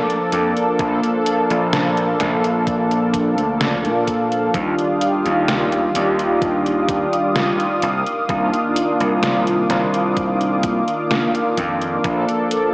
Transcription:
Already playing: analog polysynth F3 A#3 D4 A4, analog synth pad A#3 F5 A5 D6
0.10 closed hi-hat
0.32 slap bass F2, closed hi-hat
0.57 closed hi-hat
0.78 slap bass A#1, analog polysynth F3 A#3 D4 A4, kick, closed hi-hat
1.04 closed hi-hat
1.26 closed hi-hat
1.50 slap bass A#1, closed hi-hat
1.73 snare, closed hi-hat
1.97 closed hi-hat
2.19 slap bass A#1, analog polysynth F3 A#3 D4 A4, kick, snare, closed hi-hat
2.44 closed hi-hat
2.67 kick, closed hi-hat
2.91 closed hi-hat
3.14 kick, closed hi-hat
3.38 slap bass D2, closed hi-hat
3.61 snare, closed hi-hat
3.85 slap bass A#2, closed hi-hat
4.07 kick, closed hi-hat
4.32 closed hi-hat
4.53 slap bass D#2, analog polysynth D#3 G3 D4 F4, analog synth pad G4 D6 D#6, kick, closed hi-hat
4.79 closed hi-hat
5.01 closed hi-hat
5.25 slap bass D#2, closed hi-hat
5.48 snare, closed hi-hat
5.72 closed hi-hat
5.93 slap bass D#2, analog polysynth D#3 G3 D4 F4, closed hi-hat
6.19 closed hi-hat
6.42 kick, closed hi-hat
6.66 closed hi-hat
6.89 kick, closed hi-hat
7.13 closed hi-hat
7.36 snare, closed hi-hat
7.60 closed hi-hat
7.82 slap bass C2, analog synth pad A#3, closed hi-hat
8.07 closed hi-hat
8.28 slap bass C2, analog polysynth D#3 A#3 D4 F4, kick, closed hi-hat
8.54 closed hi-hat
8.76 closed hi-hat
9.00 slap bass C2, closed hi-hat
9.23 snare, closed hi-hat
9.47 closed hi-hat
9.68 slap bass C2, analog polysynth D#3 A#3 D4 F4, kick, snare, closed hi-hat
9.94 closed hi-hat
10.17 kick, closed hi-hat
10.41 closed hi-hat
10.63 kick, closed hi-hat
10.88 closed hi-hat
11.11 snare, closed hi-hat
11.35 closed hi-hat
11.57 slap bass F2, kick, closed hi-hat
11.81 closed hi-hat
12.02 slap bass A#1, analog polysynth F3 A#3 D4 A4, analog synth pad A5, kick, closed hi-hat
12.28 closed hi-hat
12.51 closed hi-hat

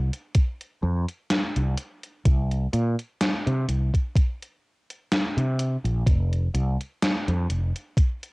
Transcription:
0.13 closed hi-hat
0.35 kick, closed hi-hat
0.61 closed hi-hat
0.83 fretless electric bass F2
1.08 closed hi-hat
1.30 snare, closed hi-hat
1.56 fretless electric bass C2, closed hi-hat
1.77 closed hi-hat
2.03 closed hi-hat
2.25 fretless electric bass C2, kick, closed hi-hat
2.51 closed hi-hat
2.73 fretless electric bass A#2, closed hi-hat
2.99 closed hi-hat
3.21 snare, closed hi-hat
3.47 fretless electric bass C3, closed hi-hat
3.68 fretless electric bass C2, closed hi-hat
3.94 kick, closed hi-hat
4.16 kick, closed hi-hat
4.43 closed hi-hat
4.90 closed hi-hat
5.12 snare, closed hi-hat
5.37 fretless electric bass C3, closed hi-hat
5.59 closed hi-hat
5.84 fretless electric bass A#1, closed hi-hat
6.07 fretless electric bass F1, kick, closed hi-hat
6.33 closed hi-hat
6.54 fretless electric bass C2, closed hi-hat
6.81 closed hi-hat
7.02 snare, closed hi-hat
7.28 fretless electric bass F2, closed hi-hat
7.50 fretless electric bass F1, closed hi-hat
7.76 closed hi-hat
7.97 kick, closed hi-hat
8.23 closed hi-hat

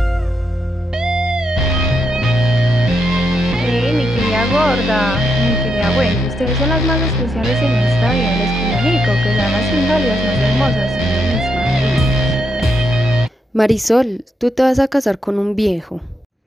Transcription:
0.94 lead electric guitar F5
1.44 lead electric guitar D#5
1.57 picked electric bass C1, distorted electric guitar C2, tonewheel organ C3 C4 G4, lead electric guitar D#5
1.89 picked electric bass C1, distorted electric guitar C2
2.22 picked electric bass A#1, distorted electric guitar A#2, lead electric guitar D#5
2.88 picked electric bass F1, distorted electric guitar F2, lead electric guitar C5
3.52 picked electric bass A#1, distorted electric guitar A#2, lead electric guitar A#4
4.17 picked electric bass G1, distorted electric guitar G2, lead electric guitar C5
4.50 picked electric bass F#1, distorted electric guitar F#2, lead electric guitar C5
5.15 picked electric bass C1, distorted electric guitar C2, lead electric guitar D#5
5.48 picked electric bass C1, distorted electric guitar C2
5.80 picked electric bass F1, distorted electric guitar F2
6.13 picked electric bass C1, distorted electric guitar C2
6.46 picked electric bass C1, distorted electric guitar C2
6.78 picked electric bass C1, distorted electric guitar C2
7.11 picked electric bass C1, distorted electric guitar C2
7.44 picked electric bass A#1, distorted electric guitar A#2, lead electric guitar D#5
8.07 picked electric bass F1, distorted electric guitar F2, lead electric guitar G5
8.72 picked electric bass A#1, distorted electric guitar A#2, lead electric guitar F5
9.04 lead electric guitar D#5
9.38 picked electric bass G1, distorted electric guitar G2
9.71 picked electric bass F#1, distorted electric guitar F#2
10.36 picked electric bass C1, distorted electric guitar C2
10.67 picked electric bass C1, distorted electric guitar C2
10.99 picked electric bass F1, distorted electric guitar F2
11.31 picked electric bass C1, distorted electric guitar C2, lead electric guitar F5
11.65 picked electric bass C1, distorted electric guitar C2
11.82 lead electric guitar D#5
11.96 picked electric bass C1, distorted electric guitar C2, lead electric guitar D#5, kick, open hi-hat
12.29 picked electric bass C1, distorted electric guitar C2
12.60 picked electric bass A#1, distorted electric guitar A#2, lead electric guitar D#5, kick, open hi-hat

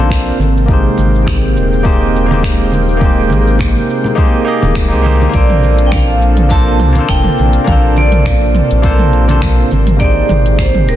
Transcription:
Already playing: analog synth bass A#1, analog synth pad C3 A#3 D4 A4, tine electric piano A#3 D4 F4 A4
0.00 tine electric piano C5
0.10 finger snap, kick, shaker
0.39 analog synth bass G#1, analog synth pad G#3 G5, high conga, shaker
0.57 shaker
0.66 tine electric piano A#3 D#4 G4, kick
0.70 tine electric piano G#4 C5, shaker
0.98 analog synth bass G#1, high conga, shaker
1.15 shaker
1.27 finger snap, kick, low conga, shaker
1.57 analog synth bass D#1, shaker
1.73 shaker
1.83 tine electric piano A#3 D#4 G4 G#4 C5, kick, shaker
2.16 shaker
2.26 tine electric piano A#3 D#4
2.30 tine electric piano G4 G#4 C5, high conga, shaker
2.43 finger snap, kick, shaker
2.72 high conga, shaker
2.89 shaker
2.97 tine electric piano A#3 D#4 G4
3.01 tine electric piano G#4 C5, kick, shaker
3.30 analog synth bass G#1, high conga, shaker
3.47 shaker
3.59 finger snap, kick, low conga, shaker
3.90 shaker
4.04 low conga, shaker
4.15 tine electric piano A#3 D#4 G4 G#4 C5, kick, shaker
4.45 tine electric piano A#3 D#4 G4 G#4 D#5, shaker
4.62 analog synth bass D#1, high conga, low conga, shaker
4.75 finger snap, kick, shaker
4.88 tine electric piano A#3 D#4 G4 G#4
4.93 analog synth bass C2, tine electric piano C5
5.02 tine electric piano A#3 D#4 G4 G#4, high conga, shaker
5.06 tine electric piano C5
5.21 high conga, shaker
5.29 tine electric piano A#3 D4
5.34 analog synth bass A#1, analog synth pad C3 D4 A4, tine electric piano F4 A4 C5, vibraphone D5, kick, closed hi-hat, shaker
5.50 mid tom
5.63 high conga, shaker
5.79 closed hi-hat, shaker
5.87 vibraphone G5
5.92 vibraphone F5, finger snap, kick, closed hi-hat, mid tom, low conga, shaker
6.22 shaker
6.37 closed hi-hat, mid tom, shaker
6.49 tine electric piano A#3 D4 F4 A4 C5, vibraphone A5, kick, closed hi-hat, shaker
6.80 analog synth bass C2, mid tom, shaker
6.93 tine electric piano A#3 D4 F4, closed hi-hat, high conga, shaker
6.99 tine electric piano A4 C5
7.09 analog synth bass F1, vibraphone G5, finger snap, kick, closed hi-hat, shaker
7.24 mid tom
7.38 analog synth bass A#1, high conga, shaker
7.53 closed hi-hat, shaker
7.64 analog synth bass A#1, tine electric piano A#3 D4 F4, vibraphone F5, kick, closed hi-hat, mid tom, shaker
7.70 tine electric piano A4 C5
7.97 vibraphone D5, high conga, shaker
8.12 closed hi-hat, mid tom, shaker
8.26 finger snap, kick, closed hi-hat, low conga, shaker
8.55 mid tom, shaker
8.71 analog synth bass A#1, closed hi-hat, shaker
8.82 tine electric piano A#3 D4 F4 A4 C5, kick, closed hi-hat, shaker
8.99 mid tom
9.13 shaker
9.27 tine electric piano A#3 D4 F4 A4 C5, closed hi-hat, high conga, low conga, shaker
9.42 finger snap, kick, closed hi-hat, mid tom, shaker
9.71 analog synth bass G#1, analog synth pad G#3 G5, high conga, shaker
9.87 closed hi-hat, mid tom, shaker
9.97 tine electric piano A#3 D#4 G4, vibraphone D5, kick, closed hi-hat, shaker
10.02 tine electric piano G#4 C5
10.29 analog synth bass G#1, mid tom, high conga, shaker
10.46 closed hi-hat, shaker
10.58 vibraphone C5, finger snap, kick, closed hi-hat, low conga, shaker
10.75 mid tom
10.88 analog synth bass D#1, vibraphone A#4, shaker

